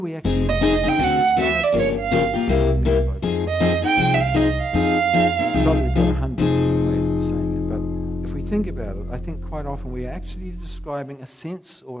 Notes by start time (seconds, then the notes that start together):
0.24 F1 F3 C4 D#4 G#4
0.49 D#5
0.61 F3 C4 D#4 G#4
0.84 C4 D#4 G#4
0.89 G5
0.98 D2 D3 A3 C4 F#4 A4
1.03 F#5
1.36 D3 A3 C4 F#4 A4
1.41 E5
1.64 D5
1.72 G1 C#3 F3 A#3 F4 G4
1.79 C#5
2.00 F5
2.11 C#3 F3 A#3 F4 G4
2.34 A#3 F4 G4
2.47 C2 C3 G3 A#3 E4 G4
2.85 C3 G3 A#3 E4 G4
3.22 F2 F3 C4 D#4 G#4
3.49 D#5
3.60 F3 C4 D#4 G#4
3.82 C4 D#4 G#4 G5
3.97 C2 F3 C4 D#4 G#4
4.14 E5
4.21 F5
4.34 F3 C4 D#4 G#4 D#5
4.61 F5
4.73 F2 F3 C4 D#4 G#4
5.13 F3 C4 D#4 G#4
5.39 C4 D#4 G#4
5.54 C2 F3 C4 D#4 G#4
5.96 F3 C4 D#4 G#4
6.38 F1 F3 C4 D#4 G#4